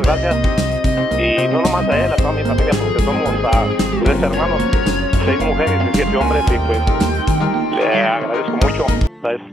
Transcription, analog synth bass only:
0.04 C2
0.57 C2
0.84 C3
1.11 C2
1.38 C3
1.64 C2
1.91 G1
2.18 G#1
2.72 G#1
2.99 G#2
3.25 G#1
3.53 G#2
3.79 G#1
4.06 F#1
4.86 F#1
5.13 F#2
5.40 F#1
5.67 F#2
5.94 F#1
6.20 C#2
6.47 D#2
7.00 D#2
7.28 D#3
8.61 G#1
8.89 G#1

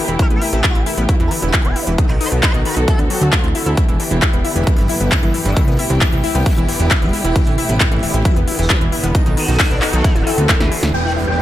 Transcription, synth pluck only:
0.08 E3
0.19 E4
0.31 B3
0.42 E4
0.53 E3
0.64 E3
0.75 E3
0.86 E4
0.98 B3
1.09 E4
1.20 E3
1.31 E3
1.42 E3
1.54 E4
1.65 B3
1.76 E4
1.87 E3
1.98 D#3
2.09 D#3
2.21 D#4
2.32 B3
2.43 D#4
2.54 D#3
2.65 D#3
2.77 D#3
2.88 E4
2.99 B3
3.10 F#3
3.21 F#3
3.33 A3
3.44 E3
3.55 E4
3.66 E4
3.77 E4
3.89 E3
4.00 E3
4.11 E3
4.22 E4
4.33 B3
4.45 E4
4.56 E3
4.67 E3
4.78 E3
4.89 E4
5.01 B3
5.12 E4
5.23 E3
5.34 E3
5.45 E3
5.57 E4
5.68 B3
5.79 E4
5.90 E3
6.01 E3
6.13 E3
6.24 E4
6.35 B3
6.46 E4
6.57 E3
6.68 E3
6.80 E3
6.91 E4
7.02 B3
7.13 E4
7.24 E3
7.36 E3
7.47 E3
7.58 E4
7.69 B3
7.81 E4
7.92 E3
8.03 E3
8.14 E3
8.25 E4
8.36 B3
8.48 E4
8.59 E3
8.70 E3
8.81 E3
8.92 E4
9.04 B3
9.15 D#4
9.26 D#3
9.37 D#3
9.48 D#3
9.60 D#4
9.71 B3
9.82 D#4
9.93 D#3
10.04 E3
10.15 E3
10.27 E4
10.38 B3
10.49 E4
10.60 E3
10.72 E3
10.83 E3
10.94 E3
11.05 E3
11.16 E4
11.28 B3

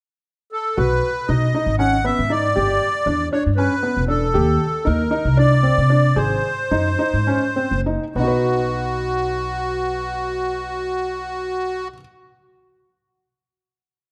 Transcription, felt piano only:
0.77 F#4
1.29 D#4
1.55 D#4
1.79 C#4
2.05 B3
2.30 D#4
2.56 G4
3.07 D4
3.33 D4
3.58 C#4
3.83 B3
4.08 D4
4.34 G4
4.85 D#4
5.11 D#4
5.37 D4
5.63 C4
5.90 D4
6.16 G#4
6.71 D#4
6.99 D#4
7.27 C#4
7.56 C4
7.86 D#4
8.16 B3 D#4
8.24 F#4 B4

